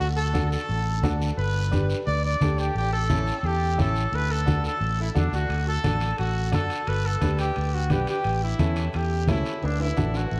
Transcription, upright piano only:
0.33 D4 F#4 A4
1.03 D4 F#4 A4
1.72 D4 G4 B4
2.41 D4 G4 A4
3.09 C#4 E4 A4
3.78 C#4 E4 A4
4.46 D4 F#4 A4
5.15 D4 F#4 A4
5.84 D4 F#4 A4
6.52 D4 F#4 A4
7.21 D4 G4 B4
7.90 D4 G4 B4
8.59 C#4 E4 A4
9.28 C#4 E4 A4
9.97 D4 F#4 A4

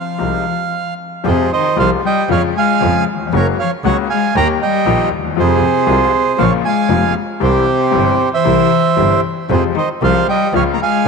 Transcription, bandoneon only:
Already playing: F5
1.27 G#4 C5
1.53 C5 D#5
1.79 C5 F5
2.06 D#5 G5
2.31 C#5 F5
2.57 F5 G#5
3.36 A#4 C#5
3.59 C#5 F5
3.85 C#5 F#5
4.10 F5 G#5
4.37 G5 A#5
4.62 D#5 G5
5.39 G#4 C5
6.39 C#5 F5
6.65 F5 G#5
7.43 G4 C5
8.34 C5 E5
9.52 G#4 C5
9.78 C5 D#5
10.04 C5 F5
10.29 D#5 G5
10.55 C#5 F5
10.74 A#5
10.83 F5 G#5

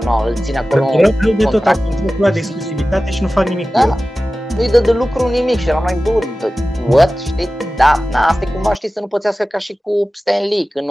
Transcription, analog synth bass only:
0.02 A1
0.54 E1
1.05 A1
1.40 A1
1.75 A1
2.27 A2
2.78 C2
3.29 G1
3.82 C2
4.16 C2
4.51 C2
5.02 G1
5.54 C2
6.06 G1
6.57 C2
6.92 C2
7.26 C2
7.78 G1
8.30 F1

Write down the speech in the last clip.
no, îl ține acolo. Rău, rău de tot, a contractul de exclusivitate și nu fac nimic da. cu el. Nu-i dă de lucru nimic și eram mai dude, what, știi? Da, na, asta e cumva, știi, să nu pățească ca și cu Stan Lee, când